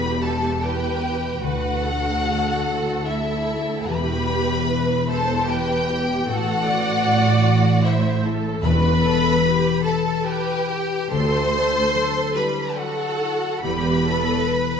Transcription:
Already playing: E1 E2 B2 G3 E4 G4 B4 B5
0.21 E4 A4 A5
0.62 G4 B4 G5
1.04 E4
1.42 D2 D3 F#4 B4 F#5
1.82 D4 A4
2.25 A3
2.66 E4
3.06 E4 D5 E5
3.48 E4
3.89 E1 E2 E3 G4 B4 B5
4.30 G3
4.68 E4 B4
5.08 A4 B4 C5 A5
5.46 G4 B4 G5
5.88 G4 B4
6.27 A1 A2 F#4 A4 F#5
6.67 E3 D5
7.07 G3
7.47 E4
7.84 E4 C5 E5
8.25 E4 A4
8.63 E1 E2 E3 B4 B5
9.04 G3 A4
9.44 E4 G4
9.84 A4 B4 A5
10.25 G4 B4 G5
10.68 G4 B4
11.10 D2 D3 A4 C5 C6
11.54 D4 A4
11.94 F#3 A4
12.34 G3 E4 B4 B5
12.76 F#4 A4 D5 F#5
13.20 E4
13.62 E1 E2 E3 G4 B4 B5
14.06 G3 A4
14.48 E4 B4

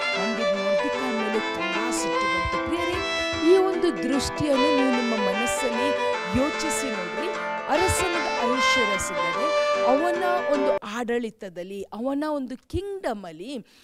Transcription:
Already playing: B3 D4
0.00 D3 F5
0.12 G2 D3 B3 D4 E5
0.37 D3 B3 D4 D5
0.53 G2 D3 B3 D4 D5
0.77 D3 B3 D4 B4
0.92 G2 D3 B3 D4 A4
1.17 D3 B3 D4 G4
1.32 A2 E3 C4 E4 A4
1.56 E3 C4 E4 F4
1.72 A2 E3 C4 E4 A4
1.97 E3 C4 E4 B4
2.12 A2 E3 C4 E4 C5
2.37 E3 C4 E4
2.52 A2 E3 C4 E4
2.76 E3 C4 E4 C5
2.92 G2 E3 B3 E4 E5
3.17 E3 B3 E4
3.32 G2 E3 B3 E4
3.56 E3 B3 E4
3.72 G2 E3 B3 E4
3.96 E3 B3 E4
4.12 G2 E3 B3 E4
4.36 E3 B3 E4
4.52 G2 D3 B3 D4 B4
4.76 D3 B3 D4 G4
4.92 G2 D3 B3 D4 A4
5.17 D3 B3 D4 B4
5.32 G2 D3 B3 D4 G4
5.56 D3 B3 D4 A4
5.72 G2 D3 B3 D4 B4
5.96 D3 B3 D4 B4
6.13 A2 F3 A3 D4 A4
6.37 F3 A3 D4
6.53 A2 F3 A3 D4
6.76 F3 A3 D4
6.93 A2 F3 A3 D4
7.17 F3 A3 D4
7.34 A2 F3 A3 D4
7.57 F3 A3 D4
7.73 A2 F3 C4 D4 A4 A5
7.97 F3 C4 D4 F4 F5
8.12 A2 F3 C4 D4 A4 A5
8.36 F3 C4 D4 B4 B5
8.49 A2 D6
8.53 F3 C4 D4 C5 C6
8.76 F3 C4 D4
8.93 A2 F3 C4 D4
9.13 D4 D5
9.18 F3 C4 C5 C6
9.33 G2 D3 B3 D4 D5 D6
9.57 D3 B3 D4
9.73 G2 D3 B3 D4
9.97 D3 B3 D4
10.13 G2 D3 B3 D4
10.37 D3 B3 D4
10.54 G2 D3 B3 D4

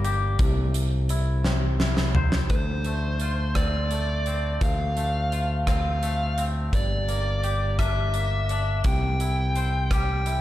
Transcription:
Already playing: G1 G3 A#3
0.05 G4, closed hi-hat
0.39 C2 C3, kick, closed hi-hat
0.74 closed hi-hat
1.09 E4, closed hi-hat
1.44 C4, snare
1.80 E4, snare
1.97 snare
2.15 C5, floor tom
2.32 snare
2.50 D2 C5, kick, closed hi-hat
2.84 A3, closed hi-hat
3.20 F4, closed hi-hat
3.55 C4 D5, kick, cross-stick, closed hi-hat
3.91 A3, closed hi-hat
4.26 C4, closed hi-hat
4.61 D2 F5, kick, closed hi-hat
4.97 A3, closed hi-hat
5.32 F4, closed hi-hat
5.67 C4 F5, kick, cross-stick, closed hi-hat
6.03 A3, closed hi-hat
6.38 C4, closed hi-hat
6.73 G1 G2 D5, kick, closed hi-hat
7.09 A#3, closed hi-hat
7.44 G4, closed hi-hat
7.79 D4 E5, kick, cross-stick, closed hi-hat
8.14 A#3, closed hi-hat
8.49 D4, closed hi-hat
8.84 C2 C3 G5, kick, closed hi-hat
9.20 E4, closed hi-hat
9.56 C5, closed hi-hat
9.91 G4 G5, kick, cross-stick, closed hi-hat
10.26 E4, closed hi-hat

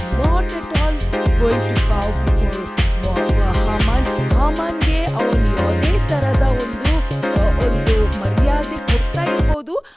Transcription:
Already playing: G#3 D#4 F4 G4 C5
0.11 C2, closed hi-hat, shaker
0.24 F2 G#3 D#4 F4 G4 C5, kick, closed hi-hat, shaker
0.37 closed hi-hat, shaker
0.49 open hi-hat, shaker
0.62 muted fingered electric bass stroke, closed hi-hat, shaker
0.75 F2, kick, clap, closed hi-hat, shaker
0.88 closed hi-hat, shaker
1.00 F1, open hi-hat, shaker
1.12 G#3 D#4 F4 G4 C5, closed hi-hat, shaker
1.26 D#2, kick, closed hi-hat, shaker
1.38 closed hi-hat, shaker
1.50 G#2 G#3 D#4 F4 G4 C5, open hi-hat, shaker
1.63 closed hi-hat, shaker
1.76 kick, clap, closed hi-hat, shaker
1.89 C2, closed hi-hat, shaker
2.02 F1, open hi-hat, shaker
2.14 C2, closed hi-hat, shaker
2.26 G#3 D#4 F4 G4 C5, kick, closed hi-hat, shaker
2.40 closed hi-hat, shaker
2.53 open hi-hat, shaker
2.65 muted fingered electric bass stroke, closed hi-hat, shaker
2.78 F2, kick, clap, closed hi-hat, shaker
2.90 closed hi-hat, shaker
3.03 F1, open hi-hat, shaker
3.16 G#3 D#4 F4 G4 C5, closed hi-hat, shaker
3.29 G#2, kick, closed hi-hat, shaker
3.42 F2, closed hi-hat, shaker
3.54 G#3 D#4 F4 G4 C5, kick, open hi-hat, shaker
3.67 F1, closed hi-hat, shaker
3.80 F1, kick, clap, closed hi-hat, shaker
3.92 C2, closed hi-hat, shaker
4.05 G#3 D#4 F4 G4 C5, muted fingered electric bass stroke, open hi-hat, shaker
4.18 C3, closed hi-hat, shaker
4.30 C#2 G#3 C#4 D#4 F4 C5, kick, closed hi-hat, shaker
4.43 closed hi-hat, shaker
4.56 open hi-hat, shaker
4.69 muted fingered electric bass stroke, closed hi-hat, shaker
4.81 C#2, kick, clap, closed hi-hat, shaker
4.94 closed hi-hat, shaker
5.07 C#3, open hi-hat, shaker
5.19 G#3 C#4 D#4 F4 C5, closed hi-hat, shaker
5.33 G#2, kick, closed hi-hat, shaker
5.45 closed hi-hat, shaker
5.56 F2 G#3 C#4 D#4 F4 C5, open hi-hat, shaker
5.71 closed hi-hat, shaker
5.83 kick, clap, closed hi-hat, shaker
5.96 G#2, closed hi-hat, shaker
6.09 C#3, open hi-hat, shaker
6.21 G#2, closed hi-hat, shaker
6.33 G#3 C#4 D#4 F4 C5, kick, closed hi-hat, shaker
6.47 closed hi-hat, shaker
6.59 open hi-hat, shaker
6.72 muted fingered electric bass stroke, closed hi-hat, shaker
6.85 C#2, kick, clap, closed hi-hat, shaker
6.98 closed hi-hat, shaker
7.10 C#3, open hi-hat, shaker
7.22 G#3 C#4 D#4 F4 C5, closed hi-hat, shaker
7.36 F2, kick, closed hi-hat, shaker
7.49 C#2, closed hi-hat, shaker
7.60 G#3 C#4 D#4 F4 C5, kick, open hi-hat, shaker
7.74 C#3, closed hi-hat, shaker
7.87 C#2, kick, clap, closed hi-hat, shaker
7.99 C#2, closed hi-hat, shaker
8.12 muted fingered electric bass stroke, open hi-hat, shaker
8.25 G#2, closed hi-hat, shaker
8.37 C#2 G#3 C#4 D#4 F4 C5, kick, closed hi-hat, shaker
8.50 closed hi-hat, shaker
8.63 open hi-hat, shaker
8.76 muted fingered electric bass stroke, closed hi-hat, shaker
8.88 C#2, kick, clap, closed hi-hat, shaker
9.01 closed hi-hat, shaker
9.14 C#3, open hi-hat, shaker
9.26 G#3 C#4 D#4 F4 C5, closed hi-hat, shaker
9.39 G#2, kick, closed hi-hat, shaker

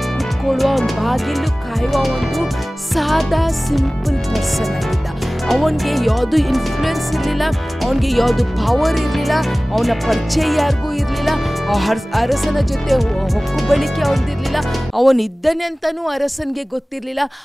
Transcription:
Already playing: B1 B2 A3 D4 F#4 A4 D5
0.02 cabasa
0.20 B1 D4 F#4 A4 B4, closed hi-hat, cabasa
0.31 kick, closed hi-hat, cabasa
0.60 A1, snare, cabasa
0.77 D4 F#4 A4 C#5, closed hi-hat, cabasa
0.89 snare, closed hi-hat, cabasa
1.18 E2 D4 F#4 A4 B4, cabasa
1.35 closed hi-hat, cabasa
1.46 D3 G3 D4 E4 G4 B4, kick, closed hi-hat, cabasa
1.75 E1 D4 E4 G4 D5, kick, cabasa
1.93 snare, closed hi-hat, cabasa
2.05 snare, closed hi-hat, cabasa
2.22 E1
2.34 cabasa
2.51 B1 D4 E4 G4 B4, closed hi-hat, cabasa
2.62 closed hi-hat, cabasa
2.91 B1, kick, cabasa
3.08 G1 D4 E4 G4 C#5, closed hi-hat, cabasa
3.20 snare, closed hi-hat, cabasa
3.37 kick
3.49 E1 D4 E4 G4 A4, cabasa
3.66 closed hi-hat, cabasa
3.78 F#1 E3 A3 C#4 E4 F#4 A4, kick, closed hi-hat, cabasa
4.06 F#1 C#4 E4 F#4 C#5, kick, cabasa
4.24 closed hi-hat, cabasa
4.35 snare, closed hi-hat, cabasa
4.53 F#1
4.65 cabasa
4.81 F#1 C#4 E4 F#4 A4, closed hi-hat, cabasa
4.93 kick, closed hi-hat, cabasa
5.22 E1, snare, cabasa
5.39 C#4 E4 F#4 B4, closed hi-hat, cabasa
5.50 snare, closed hi-hat, cabasa
5.79 B1 C#4 E4 F#4 A4, cabasa
5.96 closed hi-hat, cabasa
6.08 D3 G3 D4 E4 G4 B4, kick, cabasa
6.17 closed hi-hat
6.37 E1 D4 E4 G4 D5, kick, cabasa
6.54 snare, closed hi-hat, cabasa
6.66 snare, closed hi-hat, cabasa
6.83 E1
6.95 cabasa
7.12 B1 D4 E4 G4 B4, closed hi-hat, cabasa
7.23 G1, closed hi-hat, cabasa
7.52 E2 D4 E4 G4 B4, kick, cabasa
7.69 closed hi-hat, cabasa
7.81 E1, snare, closed hi-hat, cabasa
7.99 kick
8.10 E1 D4 E4 G4 B4, cabasa
8.27 closed hi-hat, cabasa
8.38 B1 B2 A3 D4 F#4 A4 B4, kick, closed hi-hat, cabasa
8.68 B1 D4 F#4 A4 D5, kick, cabasa
8.85 closed hi-hat, cabasa
8.97 snare, closed hi-hat, cabasa
9.14 B1
9.25 cabasa
9.42 B1 D4 F#4 A4 B4, closed hi-hat, cabasa
9.54 kick, closed hi-hat, cabasa
9.78 snare
9.83 A1, cabasa
10.01 D4 F#4 A4 C#5, closed hi-hat, cabasa
10.11 snare, closed hi-hat, cabasa
10.40 E2 D4 F#4 A4 B4, cabasa
10.59 closed hi-hat, cabasa
10.69 D3 G3 D4 E4 G4 B4, kick, closed hi-hat, cabasa
10.98 E1 D4 E4 G4 D5, kick, cabasa
11.16 snare, closed hi-hat, cabasa
11.27 snare, closed hi-hat, cabasa
11.45 E1
11.56 cabasa
11.73 B1 D4 E4 G4 B4, closed hi-hat, cabasa
11.85 closed hi-hat, cabasa
12.14 B1, kick, cabasa
12.31 G1 D4 E4 G4 C#5, closed hi-hat, cabasa
12.43 snare, closed hi-hat, cabasa
12.60 kick
12.71 E1 D4 E4 G4 A4, cabasa
12.89 closed hi-hat, cabasa
13.00 F#1 E3 A3 C#4 E4 F#4 A4, kick, closed hi-hat, cabasa
13.29 F#1 C#4 E4 F#4 C#5, kick, cabasa
13.47 closed hi-hat, cabasa
13.58 snare, closed hi-hat, cabasa
13.76 F#1
13.87 cabasa
14.04 F#1 C#4 E4 F#4 A4, closed hi-hat, cabasa
14.16 kick, closed hi-hat, cabasa
14.45 E1, snare, cabasa
14.62 C#4 E4 F#4 B4, closed hi-hat, cabasa
14.74 snare, closed hi-hat, cabasa

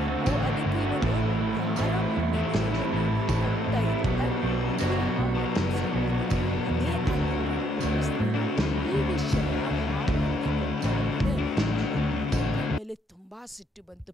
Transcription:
Already playing: D2 D3 F#4 C5 E5 B5
0.06 A3 C4 D4 F#4
0.26 A1 D3 A3 C4 D4 F#4, kick, tambourine, crash
0.43 C4 D4 F#4
0.48 A3
0.64 G1 D3 A3 D4
0.81 C4 D4 F#4
0.85 A3
1.01 A1 A2 E3 A3 C4 E4 G4 E5 A5, kick, crash
1.39 A2 E3 A3 C4 E4
1.58 A3 C4 E4
1.76 A2 E3 A3 C4 E4, tambourine, crash
1.80 A1
2.14 E2 E3 A3 C4 E4, muted distorted electric guitar stroke
2.34 E3 A3 C4 E4
2.53 A1, snare, crash
2.72 E3 A3 C4 E4, snare
2.90 A1 A2 E3 A3 C4 E4
3.07 E3 A3 C4 E4
3.27 A1 A2 E3 A3 C4 E4, kick, tambourine, crash
3.45 E3 A3 C4 E4
3.49 A3
3.65 A1 A2 E3 A3
3.85 E3 A3 C4 E4
4.01 B1 B2 F#3 B3 F#4 B4 D5, kick, crash
4.06 D4 F#4
4.40 B1 B2 F#3 B3 D4 F#4
4.61 B3 D4 F#4
4.78 F#1 B2 F#3 B3 D4 F#4, tambourine, crash
5.16 B1 F#3 B3 D4 F#4, muted distorted electric guitar stroke
5.36 F#3 B3 D4 F#4
5.55 F#1, snare, crash
5.74 F#3 B3 D4 F#4, snare
5.92 B1 B2 F#3 B3 D4 F#4
6.08 F#3 B3 F#4
6.13 B3 D4
6.30 F#1 B2 F#3 B3 D4 F#4, kick, tambourine, crash
6.49 F#3 B3 D4 F#4
6.65 B2 F#3 B3
6.70 E2
6.84 F#3 B3 D4 F#4
6.89 B3
7.06 D2 D3 A3 C4 D4 F#4 C5 E5 B5, kick, crash
7.43 D3 A3 C4 D4 F#4
7.62 A3 C4 F#4
7.80 D2 D3 A3 C4 D4 F#4, tambourine, crash
8.17 A2 D3 A3 C4 F#4, muted distorted electric guitar stroke
8.34 D4 F#4
8.39 A3 C4
8.58 D2, snare, crash
8.71 D4
8.75 A3 C4 F#4
8.94 D2 D3 A3 C4 D4 F#4
9.11 A3 C4 D4 F#4
9.31 D2 D3 A3 C4 D4 F#4, kick, tambourine, crash
9.49 A3 C4 D4 F#4
9.68 D2 D3 A3 D4
9.87 A3 C4 D4 F#4
10.06 D2 D3 A3 C4 D4 F#4 F#5, kick, crash
10.45 D2 D3 A3 C4 D4 F#4
10.65 A3 C4 F#4
10.82 A1 D3 A3 C4 D4 F#4, tambourine, crash
11.19 D2 D3 A3 C4 F#4, muted distorted electric guitar stroke, kick
11.38 A3 C4 D4 F#4
11.57 A1, snare, crash
11.74 D4, snare
11.78 A3 C4 F#4
11.96 D2 D3 A3 C4 D4 F#4
12.12 C4 D4 F#4
12.17 A3
12.32 A1 D3 A3 C4 D4 F#4, kick, tambourine, crash
12.50 A3 C4 D4 F#4
12.70 D2 D3 A3 D4

